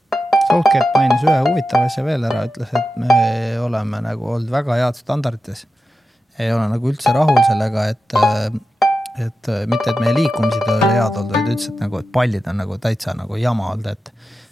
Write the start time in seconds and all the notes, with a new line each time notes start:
0.12 F5
0.33 G5
0.50 G#5
0.66 G5
0.81 F5
0.95 G5
1.10 G#5
1.27 G5
1.46 F5
1.75 G5
2.30 D5
2.75 F5
3.10 G5
7.06 G#5
7.28 G#5
7.37 G5
8.16 C6
8.23 G#5
8.82 G5
9.72 D5
9.80 D5
9.89 D5
9.97 D5
10.06 D5
10.16 D5
10.25 D5
10.34 D5
10.43 D5
10.52 D5
10.61 D5
10.68 D5
10.81 G3 G4
11.34 D4